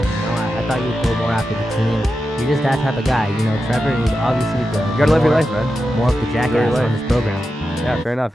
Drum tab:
CC |x-----|------|------|------|
HH |-xxxxx|xxxxxx|xxxxxx|xxxxxx|
SD |---o--|---o--|---o--|---o--|
BD |o--o--|o--o--|o--o--|o--o--|